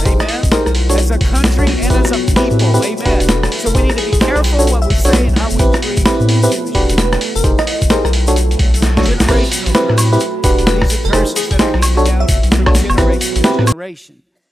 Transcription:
0.05 F1 D#4 G4 G#4 C5, kick, closed hi-hat, shaker
0.20 D#5, cross-stick, shaker
0.29 open hi-hat
0.43 F1, kick, closed hi-hat, shaker
0.52 D#4 G4 G#4 A#4 C5, snare, shaker
0.66 B1 A#4, cross-stick, shaker
0.75 B3, open hi-hat
0.89 D4 F#4 A4 C#5, closed hi-hat, shaker
0.98 F#4, closed hi-hat, shaker
1.12 shaker
1.21 F#1, kick, open hi-hat
1.35 B1, closed hi-hat, shaker
1.44 snare, closed hi-hat, shaker
1.58 D4 F#4 A4 C#5, kick, shaker
1.67 snare, open hi-hat
1.82 F#1, shaker
1.90 A1 C4 E4 G4 A4 B4, kick, closed hi-hat, shaker
2.05 cross-stick, shaker
2.13 open hi-hat
2.28 A1, kick, closed hi-hat, shaker
2.36 C4 E4 G4 B4, snare, shaker
2.51 A2, shaker
2.59 open hi-hat
2.74 C4 E4 G4 B4, shaker
2.82 closed hi-hat, shaker
2.97 shaker
3.05 E1 D4 F#4 G4 B4, kick, open hi-hat
3.20 E1, closed hi-hat, shaker
3.29 B4, snare, closed hi-hat, shaker
3.43 cross-stick, shaker
3.52 open hi-hat
3.66 F1 A#4, shaker
3.75 F1 D#4 G4 G#4 C5, kick, closed hi-hat, shaker
3.90 cross-stick, shaker
3.98 G#4, open hi-hat
4.13 F1 G#4, kick, closed hi-hat, shaker
4.21 D#4 G4 G#4 C5, snare, shaker
4.36 B1, cross-stick, shaker
4.44 B3, open hi-hat
4.59 D4 F#4 A4 C#5, shaker
4.67 F#4, closed hi-hat, shaker
4.82 E5, shaker
4.90 F#1, kick, open hi-hat
5.05 B1 D4 F#4 A4 C#5, closed hi-hat, shaker
5.13 snare, closed hi-hat, shaker
5.28 kick, shaker
5.36 snare, open hi-hat
5.50 F#1, shaker
5.59 A1 C4 E4 G4 A4 B4, kick, closed hi-hat, shaker
5.74 cross-stick, shaker
5.82 open hi-hat
5.97 A1, kick, closed hi-hat, shaker
6.06 C4 E4 G4 B4, snare, shaker
6.20 A2, shaker
6.29 open hi-hat
6.43 C4 E4 G4 B4, shaker
6.51 closed hi-hat, shaker
6.66 shaker
6.75 E1 D4 F#4 G4 B4, kick, open hi-hat
6.89 E1, closed hi-hat, shaker
6.98 B4, snare, closed hi-hat, shaker
7.12 cross-stick, shaker
7.21 open hi-hat
7.36 F1 A#4, shaker
7.44 F1 D#4 G4 G#4 C5, kick, closed hi-hat, shaker
7.58 D#5, cross-stick, shaker
7.67 open hi-hat
7.82 F1, kick, closed hi-hat, shaker
7.90 D#4 G4 G#4 A#4 C5, snare, shaker
8.05 B1 A#4, cross-stick, shaker
8.13 B3, open hi-hat
8.27 D4 F#4 A4 C#5, closed hi-hat, shaker
8.36 closed hi-hat, swell, shaker
8.48 F#4, closed hi-hat, shaker
8.59 B1, kick, open hi-hat
8.74 closed hi-hat, shaker
8.82 snare, closed hi-hat, shaker
8.97 D4 F#4 A4 C#5, kick, snare, shaker
9.05 F#1, open hi-hat
9.20 B1, snare, shaker
9.28 A1 C4 E4 G4 A4 B4, kick, cross-stick, closed hi-hat, crash, shaker
9.44 shaker
9.52 open hi-hat, shaker
9.66 A1, closed hi-hat, shaker
9.75 C4 E4 G4 B4, snare, shaker
9.89 A2, cross-stick
9.98 open hi-hat, high woodblock, shaker
10.13 C4 E4 G4 B4, shaker
10.20 closed hi-hat, shaker
10.44 E1 D4 F#4 G4 B4, kick, open hi-hat, shaker
10.59 E1, closed hi-hat, shaker
10.67 B4, snare, closed hi-hat, shaker
10.82 kick, cross-stick
10.90 open hi-hat, shaker
11.04 F1 A#4, shaker
11.13 F1 D#4 G4 G#4 C5, cross-stick, closed hi-hat, shaker
11.27 shaker
11.36 G#4, open hi-hat, shaker
11.51 F1 G#4, kick, closed hi-hat, shaker
11.59 D#4 G4 G#4 C5, snare, shaker
11.74 B1, cross-stick
11.82 B3, open hi-hat, high woodblock, shaker
11.97 D4 F#4 A4 C#5, shaker
12.03 F#4, closed hi-hat, shaker
12.20 E5
12.29 F#1, kick, open hi-hat, shaker
12.43 B1, closed hi-hat, shaker
12.51 snare, closed hi-hat, shaker
12.66 D4 F#4 A4 C#5, kick, cross-stick, high woodblock
12.75 snare, open hi-hat, shaker
12.89 F#1, high woodblock, shaker
12.98 A1 C4 E4 G4 A4 B4, kick, cross-stick, closed hi-hat, shaker
13.13 shaker
13.21 open hi-hat, shaker
13.36 A1, closed hi-hat, shaker
13.44 C4 E4 G4 B4, snare, shaker
13.59 A2, cross-stick
13.67 open hi-hat, high woodblock, shaker

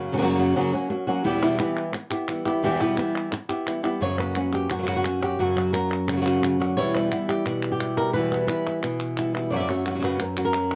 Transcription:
Already playing: F#2 C#3 F#3 A#3 C#4 F#4
0.12 C#3 F#3 A#3 C#4 F#4
0.17 C#3 F#3 A#3 C#4 F#4
0.22 F#2 C#3 F#3 A#3 C#4 F#4
0.26 C#3 F#3 A#3 F#4
0.30 C#3 F#3 C#4 F#4
0.34 F#2 A#3 C#4 F#4
0.38 C#3 F#3 A#3 C#4 F#4
0.55 F#2 C#3 F#3 A#3 C#4 F#4, muted nylon-string guitar stroke
0.73 F#3 A#3 C#4 F#4
0.90 F#3 A#3 C#4 F#4, muted nylon-string guitar stroke
1.07 F#3 A#3 C#4 F#4
1.24 E2 B2 E3 G3 B3 E4 G4
1.34 B2 E3 G3 B3 E4
1.38 B2 E3 G3 B3 E4 G4
1.43 E2 B2 E3 G3 B3 E4
1.59 E3 G3 B3 E4 G4, clap
1.77 clap
1.94 muted nylon-string guitar stroke, clap
2.10 B3 E4 G4, clap
2.28 E3 G3 B3 E4, clap
2.46 E3 G3 B3 E4 G4
2.63 E2 B2 E3 G3 B3 E4 G4
2.71 B2 E3 G3 B3 E4
2.75 B2 E3 G3 B3 E4
2.80 E2 B2 E3 G3 B3 E4 G4
2.97 E3 G3 B3 E4 G4, clap
3.32 muted nylon-string guitar stroke, clap
3.49 B3 E4 G4, clap
3.66 E3 G3 B3 E4, clap
3.83 E3 G3 B3 E4 G4, clap
4.01 F#2 C#3 F#3 A#3 C#4 F#4 C#5
4.18 A#3 B4
4.35 F#3 A#3 C#4 F#4, clap
4.53 G4, clap
4.70 F#2 F#4, muted nylon-string guitar stroke, clap
4.78 C#3 F#3 A#3 C#4 F#4
4.82 C#3 F#3 A#3 C#4 F#4
4.87 F#2 C#3 F#3 A#3 C#4 F#4, clap
4.96 F#4
5.04 F#3 A#3 C#4 F#4, clap
5.21 F#3 A#3 C#4 F#4 G4
5.39 F#2 C#3 F#3 A#3 C#4 F#4
5.56 F#3
5.73 F#3 A#3 C#4 F#4 A#4, clap
6.08 C#3, muted nylon-string guitar stroke, clap
6.12 C#3 F#3 A#3 C#4 F#4
6.16 C#3 F#3 A#3 C#4 F#4
6.20 C#3 F#3 A#3 C#4 F#4
6.25 F#2 C#3 F#3 A#3 C#4 F#4, clap
6.42 C#3 F#3 A#3 C#4 F#4, clap
6.59 D3 F#3 A#3 C#4 F#4, clap
6.76 E2 B2 E3 G3 B3 E4 C#5
6.94 G3 B4
7.11 E3 G3 B3 E4, clap
7.29 G4, clap
7.45 B2 F#4, muted nylon-string guitar stroke, clap
7.63 clap
7.72 G4
7.80 E3 G3 B3 E4, clap
7.97 E3 G3 B3 E4 A#4, clap
8.13 E2 B2 E3 G3 B3 E4 B4
8.31 B3
8.47 E3 G3 B3 E4 B4, clap
8.66 E4, clap
8.83 B2, muted nylon-string guitar stroke, clap
9.00 clap
9.17 E3 G3 B3 E4, clap
9.34 E3 G3 B3 E4
9.50 F#2 C#3 F#3 A#3 C#4 F#4 D5
9.56 D5 E5
9.68 F#3 A#3 C#4 F#4 C#5
9.86 C#3 F#3 A#3 C#4 F#4, clap
9.90 C#3 A#3 C#4 F#4
9.94 F#3 A#3 C#4 F#4
9.98 C#3 F#3 A#3 C#4 F#4
10.03 F#2 C#3 F#3 A#3 C#4 F#4 B4
10.20 F#2 A#4, muted nylon-string guitar stroke, clap
10.37 F#3 A#3 C#4 F#4, clap
10.45 A#4
10.54 F#3 A#3 C#4 F#4, clap

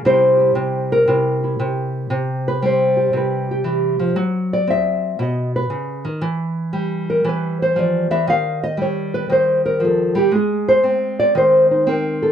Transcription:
0.05 C3 G3 E4 G4 C5
0.40 E4
0.55 C3
0.92 A#4
1.07 C3 E4
1.44 E4
1.59 C3
2.10 C3
2.48 B4
2.62 G3 C5
2.97 G4
3.13 C3 B4
3.51 G4
3.64 E3
3.99 F3
4.16 F#3
4.53 D5
4.67 C4 E5
5.19 B2 D#5
5.56 B4
5.70 C#3
6.05 D#3
6.21 E3
6.73 G3
7.10 A#4
7.24 E3
7.29 B4
7.62 C5
7.76 F3 D5
8.11 E3 E5
8.27 D#3 F5
8.63 D#5
8.77 G3
8.82 C#5
9.14 B4
9.30 D#3 C5
9.66 A#4
9.80 F3
9.85 A4
10.15 G3 G4
10.32 G#3 G#4
10.68 C5
10.83 C4
11.19 D5
11.35 D#3 C5
11.71 D#4
11.87 C4 A#4
12.22 A4

